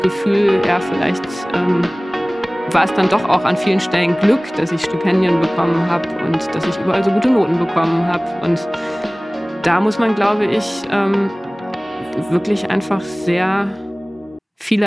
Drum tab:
CC |----------------|----------------|----------------|----------------|
HH |x-xxx-oxx-xxx-xx|x-xxx-xxx-xxx-xx|x-xxx-oxx-xxx-xx|x-xxx-xxx-xxx-xx|
CP |----x-------x---|----x-------x---|----x-------x---|----------------|
SD |----o-------o---|----o-------o---|----o-------o---|----o-------o---|
T1 |----------------|----------------|----------------|----------------|
T2 |----------------|----------------|----------------|----------------|
BD |o-------o-------|o-----o---o-----|o-------o-o-----|o-----o---o-----|

CC |--------------x-|----------------|
HH |x-xxx-xxx-xx----|----------------|
CP |----------------|----------------|
SD |----o-----------|----------------|
T1 |------------o---|----------------|
T2 |-------------o--|----------------|
BD |o-------o-o---o-|----------------|